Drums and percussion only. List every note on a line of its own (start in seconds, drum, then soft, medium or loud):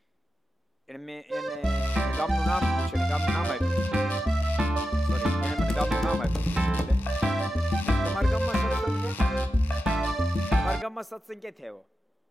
1.64 long guiro medium
1.96 high conga medium
1.96 short guiro medium
2.13 short guiro medium
2.29 long guiro medium
2.46 high conga medium
2.62 high conga medium
2.62 short guiro medium
2.79 short guiro medium
2.96 long guiro medium
3.28 high conga medium
3.28 short guiro medium
3.44 short guiro medium
3.61 long guiro medium
3.78 high conga medium
3.94 high conga medium
3.94 short guiro medium
4.10 short guiro medium
4.27 long guiro medium
4.60 high conga medium
4.60 short guiro medium
4.76 short guiro medium
4.93 long guiro medium
5.09 high conga medium
5.26 high conga medium
5.26 short guiro medium
5.43 short guiro medium
5.59 high conga medium
5.59 long guiro medium
5.70 high conga medium
5.81 high conga medium
5.92 high conga medium
5.92 short guiro medium
6.03 high conga medium
6.09 short guiro medium
6.14 high conga medium
6.24 low conga medium
6.24 long guiro medium
6.35 low conga medium
6.46 low conga medium
6.57 low conga medium
6.57 short guiro medium
6.68 low conga medium
6.74 short guiro medium
6.79 low conga medium
6.90 bombo low medium
6.90 long guiro medium
7.06 bombo rim medium
7.23 bombo rim medium
7.23 high conga medium
7.23 short guiro medium
7.39 short guiro medium
7.56 long guiro medium
7.72 high conga medium
7.88 bombo low medium
7.88 bombo rim medium
7.88 high conga medium
7.88 short guiro medium
8.05 short guiro medium
8.22 bombo low medium
8.22 long guiro medium
8.54 bombo rim medium
8.54 high conga medium
8.54 short guiro medium
8.71 short guiro medium
8.88 long guiro medium
9.20 bombo low medium
9.20 bombo rim medium
9.20 high conga medium
9.20 short guiro medium
9.37 short guiro medium
9.54 bombo low medium
9.54 long guiro medium
9.70 bombo rim medium
9.86 bombo rim medium
9.86 high conga medium
9.86 short guiro medium
10.03 short guiro medium
10.19 long guiro medium
10.36 high conga medium
10.52 bombo low medium
10.52 bombo rim medium
10.52 high conga medium
10.52 short guiro medium
10.68 short guiro medium